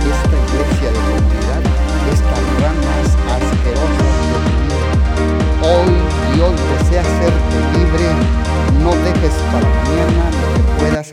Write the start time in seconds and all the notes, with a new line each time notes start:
Already playing: A#1 D3 A#3 C4 D4 F4 A#4 C5 G5
0.01 open hi-hat
0.13 closed hi-hat
0.24 C2 D#3 D4 D#4 G4 C5 D5, kick, closed hi-hat, ride
0.36 closed hi-hat
0.48 open hi-hat
0.60 C2 D4 D#4 G4 C5 D5, closed hi-hat
0.71 kick, snare, closed hi-hat, ride
0.83 closed hi-hat
0.95 C2 D4 D#4 G4 C5 D5, open hi-hat
1.07 closed hi-hat
1.18 kick, closed hi-hat, ride
1.30 C2 D4 D#4 G4 C5 D#5, closed hi-hat
1.42 open hi-hat
1.53 closed hi-hat
1.65 C2 D4 D#4 G4 C5 F5, kick, snare, closed hi-hat, ride
1.77 closed hi-hat
1.89 open hi-hat
2.00 closed hi-hat
2.12 C2 D4 D#4 G4 C5 D5, kick, closed hi-hat, ride
2.24 closed hi-hat
2.35 open hi-hat
2.47 C2 D4 D#4 G4 C5 D5, closed hi-hat
2.59 kick, snare, closed hi-hat, ride
2.71 closed hi-hat
2.82 C2 D4 D#4 G4 C5 D5, open hi-hat
2.94 closed hi-hat
3.06 kick, open hi-hat, ride
3.17 C2 D4 D#4 G4 C5 D#5, closed hi-hat
3.29 open hi-hat
3.41 C2 D4 D#4 G4 C5 D#5, closed hi-hat
3.52 kick, snare, closed hi-hat, ride
3.64 C2 D4 D#4 G4 C5 D5, closed hi-hat
3.76 open hi-hat
3.88 closed hi-hat
3.98 D#2 D#3 G3 A#3 D#4 G4 A#4 D#5, kick, closed hi-hat, crash, ride
4.11 closed hi-hat
4.23 open hi-hat
4.35 D#2 A#3 D#4 G4 A#4 D#5, closed hi-hat
4.46 kick, snare, closed hi-hat, ride
4.58 closed hi-hat
4.70 D#2 A#3 D#4 G4 A#4 C5, open hi-hat
4.82 closed hi-hat
4.93 kick, closed hi-hat, ride
5.05 D#2 A#3 D#4 G4 A#4 F5, closed hi-hat
5.16 D#3 G3 A#3 D#4, open hi-hat
5.28 closed hi-hat
5.40 D#2 A#3 D#4 G4 A#4 G5, kick, snare, closed hi-hat, ride
5.52 closed hi-hat
5.64 open hi-hat
5.75 closed hi-hat
5.86 D#2 D#3 G3 A#3 D#4 G4 A#4 D#5, kick, closed hi-hat, ride
5.99 closed hi-hat
6.10 open hi-hat
6.22 D#2 A#3 D#4 G4 A#4 D#5, closed hi-hat
6.34 kick, snare, closed hi-hat, ride
6.46 closed hi-hat
6.57 D#2 A#3 D#4 G4 A#4 C5, open hi-hat
6.69 closed hi-hat
6.81 kick, open hi-hat, ride
6.92 D#2 A#3 D#4 G4 A#4 F5, closed hi-hat
7.04 D#3 G3 A#3 D#4, open hi-hat
7.16 closed hi-hat
7.27 D#2 A#3 D#4 G4 A#4 G5, kick, snare, closed hi-hat, ride
7.39 closed hi-hat
7.51 open hi-hat
7.63 closed hi-hat
7.73 D#2 D#3 G3 A#3 D#4 G4 A#4 D#5, kick, closed hi-hat, ride
7.86 closed hi-hat
7.98 open hi-hat
8.10 D#2 A#3 D#4 G4 A#4 D#5, closed hi-hat
8.21 kick, snare, closed hi-hat, ride
8.33 closed hi-hat
8.45 D#2 A#3 D#4 G4 A#4 C5, open hi-hat
8.57 closed hi-hat
8.68 kick, closed hi-hat, ride
8.80 D#2 A#3 D#4 G4 A#4 F5, closed hi-hat
8.91 D#3 G3 A#3 D#4, open hi-hat
9.03 closed hi-hat
9.15 D#2 A#3 D#4 G4 A#4 G5, kick, snare, closed hi-hat, ride
9.27 closed hi-hat
9.39 open hi-hat
9.50 closed hi-hat
9.61 D#2 D#3 G3 A#3 D#4 G4 A#4 D#5, kick, closed hi-hat, ride
9.74 closed hi-hat
9.85 open hi-hat
9.97 D#2 A#3 D#4 G4 A#4 D#5, closed hi-hat
10.09 kick, snare, closed hi-hat, ride
10.21 closed hi-hat
10.32 D#2 A#3 D#4 G4 A#4 C5, open hi-hat
10.44 closed hi-hat
10.56 kick, open hi-hat, ride
10.67 D#2 A#3 D#4 G4 A#4 F5, closed hi-hat
10.79 D#3 G3 A#3 D#4, open hi-hat
10.91 D#2 A#3 D#4 G4 A#4 F5, closed hi-hat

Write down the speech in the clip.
esta iglesia de comunidad estas ramas asquerosas de tu vida. Hoy Dios desea hacerte libre. No dejes para mañana lo que puedas